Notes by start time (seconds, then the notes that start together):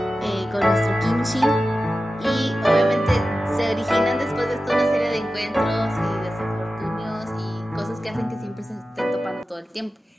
Already playing: D1 D2 A2 D3 F#3 E4 F#4 A4 D5 E5 F#5
0.21 A2
0.61 A1 A2 E4 A4 C#5 E5
1.02 E3
1.42 A2 A4 C#5 A5
1.84 E3
2.24 A2 C#4 C#5
2.65 E3 D4 G4 B4 D5
3.08 G1 G2
3.49 D3
3.88 G3 E4 B4 E5
4.29 D3
4.70 B3 D4 B4 D5
5.13 D3
5.54 A1 A2 C#4 E4 A4 C#5
5.96 E3
6.39 A2
6.82 E3
7.27 A2
7.72 E3
8.14 B2
8.98 B3 D4 B4 C#5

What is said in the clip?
eh, con nuestro Kim Shin. Y obviamente se originan después de esto una serie de encuentros y desafortunios y cosas que hacen que siempre se estén topando todo el tiempo.